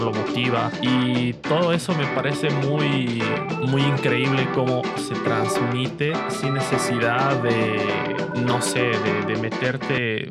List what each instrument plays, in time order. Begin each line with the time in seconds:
Already playing: fingered electric bass E3, tonewheel organ G4
0.00 clean electric guitar E3, tonewheel organ G3 D4 F#4
0.13 clean electric guitar B3 D4 F#4, snare, closed hi-hat, high conga, claves, shekere
0.26 fingered electric bass B1, clean electric guitar D3, muted clean electric guitar stroke, closed hi-hat, high conga, shekere
0.43 clean electric guitar B3 D4 F#4, snare, high conga
0.56 clean electric guitar E3, tonewheel organ D4, open hi-hat, low conga, claves, shekere
0.72 fingered electric bass E2, muted clean electric guitar stroke, snare, closed hi-hat, low conga
0.85 clean electric guitar D3 G3 B3 D4 F#4, kick, snare, closed hi-hat, high conga, shekere
1.02 muted clean electric guitar stroke, kick, claves
1.14 fingered electric bass D2, clean electric guitar E3, muted clean electric guitar stroke, snare, closed hi-hat, high conga, shekere
1.32 shekere
1.44 clean electric guitar C#3 G3 B3 D4 F#4, snare, closed hi-hat, high conga, claves, shekere
1.60 fingered electric bass B1, muted clean electric guitar stroke, snare, high conga
1.73 fingered electric bass D2, clean electric guitar B2, muted clean electric guitar stroke, kick, closed hi-hat, shekere
1.90 fingered electric bass E2, clean electric guitar B3 D4 F#4, snare, closed hi-hat, shekere
2.02 fingered electric bass E2, clean electric guitar B2 G3 B3 D4 F#4, tonewheel organ G3 D4 F#4, kick, snare, closed hi-hat, high conga, low conga, claves, shekere
2.19 muted clean electric guitar stroke, kick
2.31 clean electric guitar D3, muted clean electric guitar stroke, kick, snare, closed hi-hat, shekere
2.48 clean electric guitar B3 D4 F#4, snare, high conga, claves, shekere
2.61 fingered electric bass B1, clean electric guitar E3, muted clean electric guitar stroke, closed hi-hat, high conga, shekere
2.78 clean electric guitar B3 D4 F#4, snare, high conga
2.92 clean electric guitar F#3, closed hi-hat, high conga, low conga, claves, shekere
3.07 fingered electric bass B1, muted clean electric guitar stroke, snare, closed hi-hat, low conga
3.20 clean electric guitar E3 G3 B3 D4 F#4, tonewheel organ A4, kick, closed hi-hat, high conga, shekere
3.37 tonewheel organ G4, muted clean electric guitar stroke, kick, claves
3.48 fingered electric bass E3, clean electric guitar E3, tonewheel organ A4, muted clean electric guitar stroke, closed hi-hat, high conga, shekere
3.66 tonewheel organ B4, snare, closed hi-hat, shekere
3.79 clean electric guitar D3 G3 B3 D4 F#4, snare, closed hi-hat, high conga, claves, shekere
3.93 tonewheel organ G#4, muted clean electric guitar stroke, snare
3.97 tonewheel organ A4, high conga
4.08 clean electric guitar D3, muted clean electric guitar stroke, kick, closed hi-hat, shekere
4.24 fingered electric bass C#3, clean electric guitar B3 D4 F#4, tonewheel organ G4, snare, closed hi-hat, shekere
4.37 fingered electric bass E3, clean electric guitar F#3 G3 B3 D4 F#4, kick, closed hi-hat, high conga, low conga, claves, shekere
4.54 muted clean electric guitar stroke, kick
4.67 clean electric guitar E3, muted clean electric guitar stroke, kick, snare, closed hi-hat, shekere
4.83 clean electric guitar B3 D4 F#4, snare, closed hi-hat, high conga, claves, shekere
4.97 fingered electric bass B1, clean electric guitar D3, muted clean electric guitar stroke, closed hi-hat, high conga, shekere
5.13 clean electric guitar B3 F#4, snare, high conga
5.25 clean electric guitar E3, tonewheel organ G3 D4 F#4 G4, open hi-hat, low conga, claves, shekere
5.42 fingered electric bass E2, muted clean electric guitar stroke, snare, closed hi-hat
5.55 clean electric guitar D3 G3 B3 D4 F#4, kick, closed hi-hat, high conga, shekere
5.72 muted clean electric guitar stroke, kick, claves
5.85 fingered electric bass D2, clean electric guitar E3, muted clean electric guitar stroke, closed hi-hat, high conga, shekere
6.02 shekere
6.09 clean electric guitar G3, tonewheel organ D#5
6.13 clean electric guitar C#3 B3 D4 F#4, tonewheel organ G4 E5, closed hi-hat, high conga, claves, shekere
6.30 fingered electric bass B1, muted clean electric guitar stroke, snare, high conga
6.42 fingered electric bass D2, clean electric guitar B2, tonewheel organ G4 E5, muted clean electric guitar stroke, kick, closed hi-hat, shekere
6.59 fingered electric bass E2, clean electric guitar B3 D4 F#4, snare, closed hi-hat, shekere
6.71 fingered electric bass E2, clean electric guitar B2 G3 B3 D4 F#4, tonewheel organ G3 D4 F#4 G4 E5, kick, closed hi-hat, high conga, low conga, claves, shekere
6.88 muted clean electric guitar stroke, kick
7.01 clean electric guitar D3, tonewheel organ F#4 D5, muted clean electric guitar stroke, kick, closed hi-hat, shekere
7.16 clean electric guitar B3 D4 F#4, snare, high conga, claves, shekere
7.30 fingered electric bass B1, clean electric guitar E3, tonewheel organ F#4 D5, muted clean electric guitar stroke, closed hi-hat, high conga, shekere
7.47 clean electric guitar B3 D4, snare, high conga
7.59 clean electric guitar F#3, tonewheel organ F#4 D5, closed hi-hat, high conga, low conga, claves, shekere
7.76 fingered electric bass B1, muted clean electric guitar stroke, snare, closed hi-hat, low conga
7.89 clean electric guitar E3 B3 D4 F#4, tonewheel organ D4 B4, muted clean electric guitar stroke, kick, closed hi-hat, high conga, shekere
8.05 muted clean electric guitar stroke, kick, claves
8.18 clean electric guitar E3, fingered electric bass E3, tonewheel organ D4 B4, muted clean electric guitar stroke, closed hi-hat, high conga, shekere
8.35 snare, closed hi-hat, shekere
8.47 clean electric guitar D3 G3 B3 D4 F#4, tonewheel organ D4 B4, closed hi-hat, high conga, claves, shekere
8.64 muted clean electric guitar stroke, snare
8.76 clean electric guitar D3, tonewheel organ F#4 D5, muted clean electric guitar stroke, kick, closed hi-hat, shekere
8.92 fingered electric bass C#3, clean electric guitar B3 D4 F#4, snare, closed hi-hat, shekere
9.06 fingered electric bass E3, clean electric guitar F#3 G3 B3 D4 F#4, tonewheel organ G3 D4 F#4, kick, snare, closed hi-hat, high conga, low conga, claves, shekere
9.22 muted clean electric guitar stroke, kick
9.35 clean electric guitar E3, muted clean electric guitar stroke, kick, snare, closed hi-hat, shekere
9.51 clean electric guitar B3 D4 F#4, snare, closed hi-hat, high conga, claves, shekere
9.64 fingered electric bass B1, muted clean electric guitar stroke, closed hi-hat, high conga, shekere
9.81 clean electric guitar B3 D4 F#4, snare, high conga
9.93 clean electric guitar E3, tonewheel organ D5, open hi-hat, claves, shekere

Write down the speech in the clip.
lo motiva. Y todo eso me parece muy muy increíble cómo se transmite sin necesidad de, no sé, de, de meterte